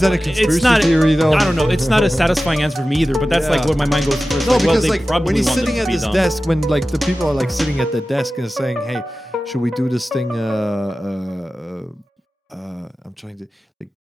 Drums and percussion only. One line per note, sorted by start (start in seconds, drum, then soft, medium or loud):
0.05 closed hi-hat medium
0.24 closed hi-hat medium
0.43 closed hi-hat medium
0.63 closed hi-hat medium
0.63 open hi-hat soft
0.69 closed hi-hat medium
0.76 closed hi-hat medium
0.82 snare loud
0.82 clap medium
0.82 closed hi-hat medium
1.01 closed hi-hat medium
1.21 closed hi-hat medium
1.40 snare medium
1.40 clap medium
1.40 open hi-hat soft
1.60 closed hi-hat medium
1.79 closed hi-hat medium
1.98 closed hi-hat medium
2.18 closed hi-hat medium
2.27 closed hi-hat medium
2.37 snare loud
2.37 clap medium
2.37 closed hi-hat medium
2.56 closed hi-hat medium
2.76 closed hi-hat medium
2.95 closed hi-hat medium
3.05 closed hi-hat soft
3.14 closed hi-hat medium
3.34 closed hi-hat medium
3.53 closed hi-hat medium
3.58 closed hi-hat medium
3.63 closed hi-hat medium
3.68 closed hi-hat medium
3.72 closed hi-hat soft
3.79 cross-stick medium
3.79 closed hi-hat soft
3.85 closed hi-hat soft
3.92 snare medium
3.92 closed hi-hat medium
3.98 snare medium
3.98 closed hi-hat medium
4.05 closed hi-hat medium
4.11 snare medium
4.11 closed hi-hat medium
4.21 snare medium
4.30 snare medium
4.30 closed hi-hat medium
4.40 snare medium
4.50 snare loud
4.50 closed hi-hat soft
4.60 snare loud
4.60 closed hi-hat medium
4.69 closed hi-hat medium
4.89 closed hi-hat medium
5.08 closed hi-hat medium
5.27 closed hi-hat medium
5.37 closed hi-hat soft
5.47 snare loud
5.47 clap medium
5.47 closed hi-hat medium
5.66 closed hi-hat medium
5.85 closed hi-hat medium
6.05 closed hi-hat medium
6.14 closed hi-hat soft
6.24 closed hi-hat medium
6.43 closed hi-hat medium
6.63 closed hi-hat medium
6.82 closed hi-hat medium
6.89 closed hi-hat medium
6.95 closed hi-hat soft
7.01 snare loud
7.01 clap medium
7.01 closed hi-hat medium
7.21 closed hi-hat medium
7.40 closed hi-hat medium
7.59 snare medium
7.59 clap medium
7.59 closed hi-hat medium